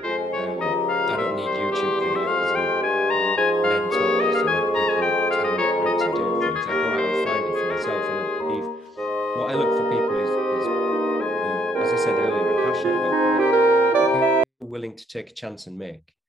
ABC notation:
X:1
M:2/4
L:1/16
Q:1/4=108
K:Fm
V:1 name="Flute"
a4 b4 | c'8- | c'8 | c'4 e'4 |
[K:Ab] d'4 c'4 | b4 d'4- | d'2 z2 d'4 | c'4 b2 z2 |
c'4 b4 | c'8 | c'4 c'4 | c'4 c'4 |
[K:Gdor] b4 b4 |]
V:2 name="Oboe"
c2 d2 e2 f2 | =e2 c2 G2 c e | f2 g2 a2 b2 | a2 f2 d2 e f |
[K:Ab] a2 b a g2 f e | d2 e f z2 F A | B2 c2 d2 A B | A4 z4 |
e4 e4 | e8 | a4 g4 | a4 a4 |
[K:Gdor] g4 g4 |]
V:3 name="Clarinet"
F4 G4 | G8- | G8 | A8 |
[K:Ab] A8 | F4 F2 z2 | G4 A4 | A4 G2 z2 |
z4 B4 | A2 G2 F2 E2 | z4 B4 | A2 G2 F2 E2 |
[K:Gdor] G B3 d2 e2 |]
V:4 name="French horn" clef=bass
A,4 F,4 | G,8 | A,8 | F,4 B,4 |
[K:Ab] A,8 | A,4 B,2 z2 | B,4 A,4 | A,4 B,2 z2 |
z4 B,4 | C4 B,4 | A,4 C2 G,2 | A,4 C4- |
[K:Gdor] C4 E4 |]
V:5 name="Bassoon" clef=bass
F,,4 D,,4 | C,,4 =E,,4 | F,,4 G,,4 | A,,4 G,,4 |
[K:Ab] F,,8 | F,,4 D,,2 z2 | E,,4 F,,4 | E,,4 E,,2 z2 |
A,,4 G,,4 | A,,4 G,,4 | F,,4 =E,,4 | F,,4 A,,4 |
[K:Gdor] B,,4 C,4 |]